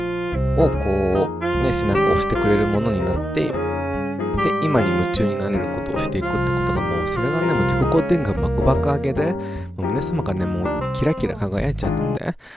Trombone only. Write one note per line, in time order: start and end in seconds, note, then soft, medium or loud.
0.00 0.34 F3 medium
0.33 0.75 C3 medium
0.73 1.13 C#3 medium
1.14 1.25 D#3 medium
1.40 1.89 F3 medium
1.94 2.31 G3 medium
2.36 2.77 F3 medium
2.76 3.17 C3 medium
3.16 3.51 D#3 medium
3.49 3.58 C3 medium
3.57 4.21 C#3 medium
4.36 4.72 G3 medium
4.76 5.12 F3 medium
5.16 5.57 C3 medium
5.56 5.95 C#3 medium
5.96 6.07 D#3 medium
6.22 6.77 F3 medium
6.76 7.17 G3 medium
7.16 7.82 F3 medium
7.81 7.94 D#3 medium
7.94 8.32 C#3 medium
8.35 9.37 A#2 medium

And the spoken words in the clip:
をこう、ね、背中を押してくれるものになって、で、今に夢中になれることをしていくってことがもう、それがね、もう自己肯定感バクバク上げで、もう皆様がね、もうキラキラ輝いちゃって、